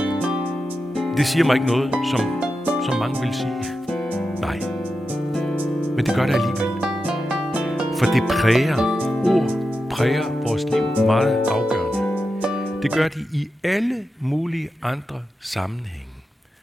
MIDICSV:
0, 0, Header, 1, 4, 480
1, 0, Start_track
1, 0, Tempo, 488202
1, 206, Time_signature, 4, 2, 24, 8
1, 12833, End_track
2, 0, Start_track
2, 0, Title_t, "Five-string banjo"
2, 0, Program_c, 0, 105
2, 0, Note_on_c, 0, 69, 90
2, 209, Note_off_c, 0, 69, 0
2, 233, Note_on_c, 0, 67, 67
2, 900, Note_off_c, 0, 67, 0
2, 1900, Note_on_c, 0, 83, 93
2, 2126, Note_off_c, 0, 83, 0
2, 2155, Note_on_c, 0, 80, 69
2, 2374, Note_off_c, 0, 80, 0
2, 2382, Note_on_c, 0, 77, 76
2, 2607, Note_off_c, 0, 77, 0
2, 2632, Note_on_c, 0, 74, 75
2, 2853, Note_off_c, 0, 74, 0
2, 2866, Note_on_c, 0, 72, 75
2, 4017, Note_off_c, 0, 72, 0
2, 5987, Note_on_c, 0, 79, 79
2, 6210, Note_off_c, 0, 79, 0
2, 6231, Note_on_c, 0, 74, 90
2, 6452, Note_off_c, 0, 74, 0
2, 6488, Note_on_c, 0, 71, 78
2, 6701, Note_off_c, 0, 71, 0
2, 6715, Note_on_c, 0, 67, 86
2, 6934, Note_off_c, 0, 67, 0
2, 6964, Note_on_c, 0, 65, 73
2, 7179, Note_off_c, 0, 65, 0
2, 7184, Note_on_c, 0, 67, 85
2, 7408, Note_off_c, 0, 67, 0
2, 7433, Note_on_c, 0, 69, 81
2, 7653, Note_off_c, 0, 69, 0
2, 7666, Note_on_c, 0, 70, 95
2, 7889, Note_off_c, 0, 70, 0
2, 7925, Note_on_c, 0, 71, 77
2, 8139, Note_off_c, 0, 71, 0
2, 8158, Note_on_c, 0, 74, 84
2, 8375, Note_off_c, 0, 74, 0
2, 8409, Note_on_c, 0, 76, 113
2, 8621, Note_off_c, 0, 76, 0
2, 8634, Note_on_c, 0, 74, 100
2, 9300, Note_off_c, 0, 74, 0
2, 11283, Note_on_c, 0, 71, 93
2, 11502, Note_off_c, 0, 71, 0
2, 11514, Note_on_c, 0, 71, 96
2, 12231, Note_on_c, 0, 74, 92
2, 12239, Note_off_c, 0, 71, 0
2, 12706, Note_off_c, 0, 74, 0
2, 12710, Note_on_c, 0, 76, 98
2, 12833, Note_off_c, 0, 76, 0
2, 12833, End_track
3, 0, Start_track
3, 0, Title_t, "Nylon-string guitar"
3, 0, Program_c, 1, 24
3, 0, Note_on_c, 1, 43, 71
3, 0, Note_on_c, 1, 60, 66
3, 0, Note_on_c, 1, 62, 63
3, 183, Note_off_c, 1, 43, 0
3, 206, Note_on_c, 1, 53, 68
3, 889, Note_off_c, 1, 60, 0
3, 892, Note_off_c, 1, 62, 0
3, 934, Note_on_c, 1, 60, 69
3, 939, Note_on_c, 1, 62, 59
3, 947, Note_on_c, 1, 68, 65
3, 1142, Note_off_c, 1, 53, 0
3, 1171, Note_on_c, 1, 48, 67
3, 1372, Note_off_c, 1, 60, 0
3, 1375, Note_off_c, 1, 62, 0
3, 1377, Note_off_c, 1, 68, 0
3, 1410, Note_on_c, 1, 60, 63
3, 1418, Note_on_c, 1, 62, 60
3, 1423, Note_on_c, 1, 68, 59
3, 1850, Note_off_c, 1, 60, 0
3, 1854, Note_off_c, 1, 62, 0
3, 1857, Note_off_c, 1, 68, 0
3, 1884, Note_on_c, 1, 60, 61
3, 1890, Note_on_c, 1, 62, 69
3, 1892, Note_on_c, 1, 68, 75
3, 2088, Note_off_c, 1, 60, 0
3, 2089, Note_off_c, 1, 68, 0
3, 2090, Note_off_c, 1, 62, 0
3, 2105, Note_off_c, 1, 48, 0
3, 2139, Note_on_c, 1, 53, 66
3, 2143, Note_on_c, 1, 60, 66
3, 2143, Note_on_c, 1, 62, 55
3, 2147, Note_on_c, 1, 68, 65
3, 2443, Note_off_c, 1, 60, 0
3, 2445, Note_off_c, 1, 62, 0
3, 2445, Note_off_c, 1, 68, 0
3, 2615, Note_on_c, 1, 60, 53
3, 2619, Note_on_c, 1, 62, 53
3, 2623, Note_on_c, 1, 68, 55
3, 3069, Note_off_c, 1, 53, 0
3, 3087, Note_on_c, 1, 48, 73
3, 3293, Note_off_c, 1, 60, 0
3, 3295, Note_off_c, 1, 62, 0
3, 3297, Note_off_c, 1, 68, 0
3, 3332, Note_on_c, 1, 60, 58
3, 3336, Note_on_c, 1, 66, 58
3, 3543, Note_off_c, 1, 48, 0
3, 3771, Note_off_c, 1, 60, 0
3, 3772, Note_off_c, 1, 66, 0
3, 3814, Note_on_c, 1, 53, 66
3, 3816, Note_on_c, 1, 59, 64
3, 3822, Note_on_c, 1, 64, 75
3, 4050, Note_on_c, 1, 43, 71
3, 4516, Note_off_c, 1, 53, 0
3, 4520, Note_off_c, 1, 59, 0
3, 4521, Note_off_c, 1, 64, 0
3, 4526, Note_on_c, 1, 53, 47
3, 4533, Note_on_c, 1, 64, 54
3, 4535, Note_on_c, 1, 59, 51
3, 4985, Note_off_c, 1, 43, 0
3, 5010, Note_on_c, 1, 50, 72
3, 5209, Note_off_c, 1, 53, 0
3, 5211, Note_off_c, 1, 59, 0
3, 5212, Note_off_c, 1, 64, 0
3, 5247, Note_on_c, 1, 53, 55
3, 5254, Note_on_c, 1, 59, 60
3, 5260, Note_on_c, 1, 64, 61
3, 5929, Note_off_c, 1, 53, 0
3, 5931, Note_off_c, 1, 59, 0
3, 5935, Note_off_c, 1, 64, 0
3, 5945, Note_off_c, 1, 50, 0
3, 5970, Note_on_c, 1, 43, 68
3, 5976, Note_on_c, 1, 53, 56
3, 5977, Note_on_c, 1, 59, 55
3, 5982, Note_on_c, 1, 64, 60
3, 6891, Note_off_c, 1, 53, 0
3, 6894, Note_off_c, 1, 59, 0
3, 6895, Note_off_c, 1, 64, 0
3, 6905, Note_off_c, 1, 43, 0
3, 6923, Note_on_c, 1, 50, 74
3, 6926, Note_on_c, 1, 53, 59
3, 6928, Note_on_c, 1, 59, 57
3, 6933, Note_on_c, 1, 64, 61
3, 7234, Note_off_c, 1, 53, 0
3, 7237, Note_off_c, 1, 59, 0
3, 7237, Note_off_c, 1, 64, 0
3, 7401, Note_on_c, 1, 53, 63
3, 7409, Note_on_c, 1, 59, 56
3, 7414, Note_on_c, 1, 64, 67
3, 7860, Note_off_c, 1, 50, 0
3, 7864, Note_off_c, 1, 53, 0
3, 7869, Note_off_c, 1, 59, 0
3, 7870, Note_off_c, 1, 64, 0
3, 7891, Note_on_c, 1, 57, 59
3, 7896, Note_on_c, 1, 53, 75
3, 7900, Note_on_c, 1, 64, 58
3, 7903, Note_on_c, 1, 67, 60
3, 8570, Note_off_c, 1, 57, 0
3, 8572, Note_off_c, 1, 64, 0
3, 8576, Note_off_c, 1, 67, 0
3, 8618, Note_on_c, 1, 57, 61
3, 8621, Note_on_c, 1, 64, 64
3, 8625, Note_on_c, 1, 67, 78
3, 8827, Note_off_c, 1, 53, 0
3, 8857, Note_on_c, 1, 48, 73
3, 9053, Note_off_c, 1, 57, 0
3, 9054, Note_off_c, 1, 64, 0
3, 9056, Note_off_c, 1, 67, 0
3, 9097, Note_on_c, 1, 57, 66
3, 9102, Note_on_c, 1, 64, 60
3, 9107, Note_on_c, 1, 67, 74
3, 9772, Note_off_c, 1, 57, 0
3, 9775, Note_off_c, 1, 64, 0
3, 9777, Note_off_c, 1, 67, 0
3, 9786, Note_off_c, 1, 48, 0
3, 9810, Note_on_c, 1, 50, 76
3, 9815, Note_on_c, 1, 60, 59
3, 9818, Note_on_c, 1, 66, 69
3, 9823, Note_on_c, 1, 69, 71
3, 10286, Note_off_c, 1, 60, 0
3, 10288, Note_off_c, 1, 66, 0
3, 10290, Note_off_c, 1, 69, 0
3, 10534, Note_on_c, 1, 60, 66
3, 10537, Note_on_c, 1, 66, 67
3, 10542, Note_on_c, 1, 69, 77
3, 10743, Note_off_c, 1, 50, 0
3, 10775, Note_on_c, 1, 45, 77
3, 10970, Note_off_c, 1, 60, 0
3, 10971, Note_off_c, 1, 66, 0
3, 10974, Note_off_c, 1, 69, 0
3, 11005, Note_on_c, 1, 60, 60
3, 11014, Note_on_c, 1, 66, 68
3, 11016, Note_on_c, 1, 69, 64
3, 11687, Note_off_c, 1, 60, 0
3, 11688, Note_off_c, 1, 66, 0
3, 11691, Note_off_c, 1, 69, 0
3, 11705, Note_off_c, 1, 45, 0
3, 11723, Note_on_c, 1, 55, 65
3, 11727, Note_on_c, 1, 62, 49
3, 11732, Note_on_c, 1, 66, 49
3, 11738, Note_on_c, 1, 71, 57
3, 12033, Note_off_c, 1, 62, 0
3, 12036, Note_off_c, 1, 66, 0
3, 12039, Note_off_c, 1, 71, 0
3, 12212, Note_on_c, 1, 62, 46
3, 12214, Note_on_c, 1, 66, 47
3, 12218, Note_on_c, 1, 71, 53
3, 12659, Note_off_c, 1, 55, 0
3, 12688, Note_on_c, 1, 50, 63
3, 12833, Note_off_c, 1, 50, 0
3, 12833, Note_off_c, 1, 62, 0
3, 12833, Note_off_c, 1, 66, 0
3, 12833, Note_off_c, 1, 71, 0
3, 12833, End_track
4, 0, Start_track
4, 0, Title_t, "Drums"
4, 206, Note_on_c, 9, 82, 63
4, 305, Note_off_c, 9, 82, 0
4, 448, Note_on_c, 9, 82, 26
4, 546, Note_off_c, 9, 82, 0
4, 692, Note_on_c, 9, 82, 67
4, 790, Note_off_c, 9, 82, 0
4, 935, Note_on_c, 9, 82, 27
4, 1033, Note_off_c, 9, 82, 0
4, 1169, Note_on_c, 9, 82, 66
4, 1267, Note_off_c, 9, 82, 0
4, 1410, Note_on_c, 9, 82, 26
4, 1508, Note_off_c, 9, 82, 0
4, 1646, Note_on_c, 9, 82, 65
4, 1744, Note_off_c, 9, 82, 0
4, 1889, Note_on_c, 9, 82, 29
4, 1987, Note_off_c, 9, 82, 0
4, 2127, Note_on_c, 9, 82, 64
4, 2226, Note_off_c, 9, 82, 0
4, 2370, Note_on_c, 9, 82, 26
4, 2469, Note_off_c, 9, 82, 0
4, 2608, Note_on_c, 9, 82, 63
4, 2706, Note_off_c, 9, 82, 0
4, 2853, Note_on_c, 9, 82, 28
4, 2951, Note_off_c, 9, 82, 0
4, 3090, Note_on_c, 9, 82, 66
4, 3188, Note_off_c, 9, 82, 0
4, 3328, Note_on_c, 9, 82, 28
4, 3426, Note_off_c, 9, 82, 0
4, 3568, Note_on_c, 9, 82, 62
4, 3666, Note_off_c, 9, 82, 0
4, 3811, Note_on_c, 9, 82, 31
4, 3910, Note_off_c, 9, 82, 0
4, 4044, Note_on_c, 9, 82, 56
4, 4142, Note_off_c, 9, 82, 0
4, 4290, Note_on_c, 9, 82, 27
4, 4388, Note_off_c, 9, 82, 0
4, 4529, Note_on_c, 9, 82, 62
4, 4627, Note_off_c, 9, 82, 0
4, 4768, Note_on_c, 9, 82, 30
4, 4866, Note_off_c, 9, 82, 0
4, 5003, Note_on_c, 9, 82, 66
4, 5102, Note_off_c, 9, 82, 0
4, 5255, Note_on_c, 9, 82, 27
4, 5353, Note_off_c, 9, 82, 0
4, 5492, Note_on_c, 9, 82, 64
4, 5590, Note_off_c, 9, 82, 0
4, 5732, Note_on_c, 9, 82, 28
4, 5830, Note_off_c, 9, 82, 0
4, 5969, Note_on_c, 9, 82, 61
4, 6067, Note_off_c, 9, 82, 0
4, 6202, Note_on_c, 9, 82, 27
4, 6301, Note_off_c, 9, 82, 0
4, 6446, Note_on_c, 9, 82, 60
4, 6545, Note_off_c, 9, 82, 0
4, 6689, Note_on_c, 9, 82, 29
4, 6787, Note_off_c, 9, 82, 0
4, 6925, Note_on_c, 9, 82, 68
4, 7023, Note_off_c, 9, 82, 0
4, 7175, Note_on_c, 9, 82, 27
4, 7273, Note_off_c, 9, 82, 0
4, 7414, Note_on_c, 9, 82, 71
4, 7512, Note_off_c, 9, 82, 0
4, 7651, Note_on_c, 9, 82, 27
4, 7750, Note_off_c, 9, 82, 0
4, 7894, Note_on_c, 9, 82, 60
4, 7992, Note_off_c, 9, 82, 0
4, 8132, Note_on_c, 9, 82, 28
4, 8230, Note_off_c, 9, 82, 0
4, 8365, Note_on_c, 9, 82, 67
4, 8463, Note_off_c, 9, 82, 0
4, 8604, Note_on_c, 9, 82, 29
4, 8702, Note_off_c, 9, 82, 0
4, 8847, Note_on_c, 9, 82, 70
4, 8945, Note_off_c, 9, 82, 0
4, 9085, Note_on_c, 9, 82, 28
4, 9183, Note_off_c, 9, 82, 0
4, 9325, Note_on_c, 9, 82, 68
4, 9423, Note_off_c, 9, 82, 0
4, 9562, Note_on_c, 9, 82, 29
4, 9660, Note_off_c, 9, 82, 0
4, 9806, Note_on_c, 9, 82, 61
4, 9904, Note_off_c, 9, 82, 0
4, 10047, Note_on_c, 9, 82, 26
4, 10145, Note_off_c, 9, 82, 0
4, 10291, Note_on_c, 9, 82, 67
4, 10390, Note_off_c, 9, 82, 0
4, 10525, Note_on_c, 9, 82, 29
4, 10623, Note_off_c, 9, 82, 0
4, 10768, Note_on_c, 9, 82, 67
4, 10867, Note_off_c, 9, 82, 0
4, 11018, Note_on_c, 9, 82, 28
4, 11116, Note_off_c, 9, 82, 0
4, 11253, Note_on_c, 9, 82, 64
4, 11351, Note_off_c, 9, 82, 0
4, 11490, Note_on_c, 9, 82, 28
4, 11588, Note_off_c, 9, 82, 0
4, 11726, Note_on_c, 9, 82, 61
4, 11825, Note_off_c, 9, 82, 0
4, 11964, Note_on_c, 9, 82, 25
4, 12062, Note_off_c, 9, 82, 0
4, 12203, Note_on_c, 9, 82, 62
4, 12302, Note_off_c, 9, 82, 0
4, 12445, Note_on_c, 9, 82, 26
4, 12544, Note_off_c, 9, 82, 0
4, 12686, Note_on_c, 9, 82, 60
4, 12784, Note_off_c, 9, 82, 0
4, 12833, End_track
0, 0, End_of_file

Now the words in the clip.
Det siger mig ikke noget, som, som mange vil sige. Nej. Men det gør det alligevel. For det præger, ord præger vores liv meget afgørende. Det gør de i alle mulige andre sammenhænge.